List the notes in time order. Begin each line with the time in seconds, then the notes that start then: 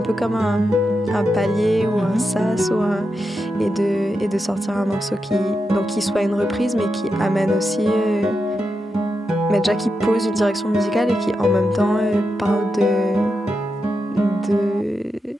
Already playing: B2 G#3 A3
0.05 E4
0.24 B2
0.40 G#2 G#4
0.58 G#3
0.72 E4 B4
0.89 G#3
1.07 A2 A4
1.26 E3 B4
1.44 E4 C#5
1.63 E3
1.80 B2 G#4
2.01 F#3
2.21 D#4
2.38 F#3 F#4
2.59 E3 F#4
2.80 G#3
3.00 B3
3.18 G#3
3.36 B3 E4
3.55 G#3
3.74 B3
3.94 C#4
4.14 G#3
4.33 B3
4.55 G#3
4.75 B3
4.92 C#3 G#4 E5
5.31 G#3 C#4 F#4 D#5
5.69 G#3 C#4 E4 C#5
6.06 G#3 C#4
6.40 G#3 C#4 D#4 B4
6.78 G#3 C#4 E4 C#5
7.11 E3 C#4 G#4
7.48 G#3 C#4 D#4 B4
7.86 G#3 C#4 E4 C#5
8.22 G#3 C#4 F#4 D#5
8.58 G#3 C#4 G#4 E5
8.94 G#3 C#4
9.28 E3 B4 G#5
9.65 G#3 E4 A4 F#5
10.00 G#3 E4 G#4 E5
10.38 G#3 E4
10.74 G#3 E4 F#4 D#5
11.09 G#3 E4 G#4 E5
11.43 G#2 E4 B4
11.79 G#3 E4 F#4 D#5
12.12 G#3 E4 G#4 E5
12.45 G#3 E4 A4 F#5
12.80 G#3 E4 B4 F#5
13.14 G#3 E4
13.47 C#3 G#4 E5
13.83 G#3 C#4
14.17 G#3 C#4
14.51 G#3 C#4